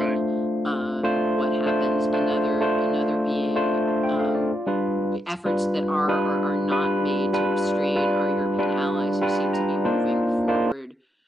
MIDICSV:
0, 0, Header, 1, 2, 480
1, 0, Start_track
1, 0, Tempo, 630252
1, 69, Time_signature, 4, 2, 24, 8
1, 8164, End_track
2, 0, Start_track
2, 0, Title_t, "Tine electric piano"
2, 0, Program_c, 0, 4
2, 0, Control_c, 0, 64, 127
2, 0, Note_on_c, 0, 57, 84
2, 0, Note_on_c, 0, 62, 73
2, 0, Note_on_c, 0, 65, 70
2, 0, Note_on_c, 0, 72, 82
2, 0, Note_on_c, 0, 84, 67
2, 598, Note_off_c, 0, 57, 0
2, 599, Note_off_c, 0, 62, 0
2, 602, Note_off_c, 0, 65, 0
2, 602, Note_off_c, 0, 72, 0
2, 786, Note_on_c, 0, 57, 82
2, 789, Note_on_c, 0, 62, 69
2, 793, Note_on_c, 0, 65, 78
2, 796, Note_on_c, 0, 72, 95
2, 1081, Note_off_c, 0, 57, 0
2, 1083, Note_off_c, 0, 62, 0
2, 1084, Note_off_c, 0, 65, 0
2, 1086, Note_off_c, 0, 72, 0
2, 1263, Note_on_c, 0, 57, 74
2, 1264, Note_on_c, 0, 62, 71
2, 1269, Note_on_c, 0, 65, 65
2, 1273, Note_on_c, 0, 72, 86
2, 1487, Note_off_c, 0, 57, 0
2, 1487, Note_off_c, 0, 62, 0
2, 1490, Note_off_c, 0, 65, 0
2, 1492, Note_off_c, 0, 72, 0
2, 1621, Note_on_c, 0, 57, 66
2, 1626, Note_on_c, 0, 62, 67
2, 1628, Note_on_c, 0, 65, 68
2, 1631, Note_on_c, 0, 72, 75
2, 1846, Note_off_c, 0, 57, 0
2, 1848, Note_off_c, 0, 62, 0
2, 1850, Note_off_c, 0, 65, 0
2, 1851, Note_off_c, 0, 72, 0
2, 1983, Note_on_c, 0, 57, 80
2, 1987, Note_on_c, 0, 62, 81
2, 1989, Note_on_c, 0, 65, 76
2, 1993, Note_on_c, 0, 72, 97
2, 2427, Note_off_c, 0, 57, 0
2, 2428, Note_off_c, 0, 62, 0
2, 2430, Note_off_c, 0, 65, 0
2, 2432, Note_off_c, 0, 72, 0
2, 2706, Note_on_c, 0, 57, 77
2, 2710, Note_on_c, 0, 62, 77
2, 2712, Note_on_c, 0, 65, 70
2, 2715, Note_on_c, 0, 72, 84
2, 2948, Note_off_c, 0, 72, 0
2, 2950, Note_on_c, 0, 81, 53
2, 2953, Note_off_c, 0, 65, 0
2, 2957, Note_on_c, 0, 72, 46
2, 3002, Note_off_c, 0, 57, 0
2, 3004, Note_off_c, 0, 62, 0
2, 3066, Note_off_c, 0, 81, 0
2, 3069, Note_off_c, 0, 72, 0
2, 3073, Note_on_c, 0, 79, 64
2, 3187, Note_off_c, 0, 79, 0
2, 3193, Note_on_c, 0, 77, 65
2, 3195, Note_on_c, 0, 69, 54
2, 3307, Note_off_c, 0, 77, 0
2, 3308, Note_off_c, 0, 69, 0
2, 3311, Note_on_c, 0, 74, 59
2, 3317, Note_on_c, 0, 65, 50
2, 3442, Control_c, 0, 64, 0
2, 3448, Note_off_c, 0, 84, 0
2, 3540, Note_off_c, 0, 74, 0
2, 3543, Note_off_c, 0, 65, 0
2, 3552, Note_on_c, 0, 55, 75
2, 3554, Note_on_c, 0, 62, 66
2, 3557, Note_on_c, 0, 65, 65
2, 3561, Note_on_c, 0, 71, 78
2, 3593, Control_c, 0, 64, 127
2, 3772, Note_off_c, 0, 55, 0
2, 3773, Note_off_c, 0, 62, 0
2, 3774, Note_off_c, 0, 65, 0
2, 3777, Note_off_c, 0, 71, 0
2, 3922, Control_c, 0, 64, 0
2, 4066, Control_c, 0, 64, 127
2, 4150, Note_on_c, 0, 55, 72
2, 4156, Note_on_c, 0, 65, 67
2, 4157, Note_on_c, 0, 62, 64
2, 4158, Note_on_c, 0, 71, 79
2, 4444, Note_off_c, 0, 55, 0
2, 4447, Note_off_c, 0, 62, 0
2, 4447, Note_off_c, 0, 65, 0
2, 4448, Note_off_c, 0, 71, 0
2, 4629, Note_on_c, 0, 55, 75
2, 4634, Note_on_c, 0, 62, 71
2, 4634, Note_on_c, 0, 65, 70
2, 4640, Note_on_c, 0, 71, 88
2, 4923, Note_off_c, 0, 55, 0
2, 4926, Note_off_c, 0, 62, 0
2, 4926, Note_off_c, 0, 65, 0
2, 4929, Note_off_c, 0, 71, 0
2, 5109, Note_on_c, 0, 55, 80
2, 5113, Note_on_c, 0, 65, 72
2, 5114, Note_on_c, 0, 62, 68
2, 5118, Note_on_c, 0, 71, 86
2, 5403, Note_off_c, 0, 55, 0
2, 5405, Note_off_c, 0, 65, 0
2, 5406, Note_off_c, 0, 62, 0
2, 5408, Note_off_c, 0, 71, 0
2, 5584, Note_on_c, 0, 55, 81
2, 5587, Note_on_c, 0, 65, 70
2, 5589, Note_on_c, 0, 62, 70
2, 5593, Note_on_c, 0, 71, 88
2, 5880, Note_off_c, 0, 55, 0
2, 5882, Note_off_c, 0, 65, 0
2, 5883, Note_off_c, 0, 62, 0
2, 5885, Note_off_c, 0, 71, 0
2, 6056, Note_on_c, 0, 55, 73
2, 6062, Note_on_c, 0, 62, 74
2, 6064, Note_on_c, 0, 65, 70
2, 6066, Note_on_c, 0, 71, 87
2, 6356, Note_off_c, 0, 55, 0
2, 6359, Note_off_c, 0, 62, 0
2, 6360, Note_off_c, 0, 65, 0
2, 6361, Note_off_c, 0, 71, 0
2, 6538, Note_on_c, 0, 55, 82
2, 6541, Note_on_c, 0, 62, 77
2, 6545, Note_on_c, 0, 65, 69
2, 6549, Note_on_c, 0, 71, 86
2, 6837, Note_off_c, 0, 55, 0
2, 6838, Note_off_c, 0, 62, 0
2, 6840, Note_off_c, 0, 65, 0
2, 6842, Note_off_c, 0, 71, 0
2, 7016, Note_on_c, 0, 55, 78
2, 7020, Note_on_c, 0, 62, 73
2, 7020, Note_on_c, 0, 79, 65
2, 7021, Note_on_c, 0, 65, 71
2, 7028, Note_on_c, 0, 71, 86
2, 7248, Note_off_c, 0, 79, 0
2, 7260, Note_on_c, 0, 82, 70
2, 7315, Note_off_c, 0, 55, 0
2, 7317, Note_off_c, 0, 62, 0
2, 7318, Note_off_c, 0, 65, 0
2, 7321, Note_off_c, 0, 71, 0
2, 7499, Note_on_c, 0, 58, 75
2, 7500, Note_on_c, 0, 62, 78
2, 7503, Note_on_c, 0, 63, 71
2, 7504, Note_on_c, 0, 65, 70
2, 7507, Note_on_c, 0, 72, 90
2, 7519, Control_c, 0, 64, 0
2, 7636, Control_c, 0, 64, 127
2, 7714, Note_off_c, 0, 82, 0
2, 7888, Note_off_c, 0, 58, 0
2, 7888, Note_off_c, 0, 62, 0
2, 7889, Note_off_c, 0, 63, 0
2, 7890, Note_off_c, 0, 65, 0
2, 7892, Note_off_c, 0, 72, 0
2, 7980, Note_on_c, 0, 58, 75
2, 7980, Note_on_c, 0, 62, 73
2, 7986, Note_on_c, 0, 63, 68
2, 7987, Note_on_c, 0, 65, 74
2, 7989, Note_on_c, 0, 72, 81
2, 8164, Note_off_c, 0, 58, 0
2, 8164, Note_off_c, 0, 62, 0
2, 8164, Note_off_c, 0, 63, 0
2, 8164, Note_off_c, 0, 65, 0
2, 8164, Note_off_c, 0, 72, 0
2, 8164, End_track
0, 0, End_of_file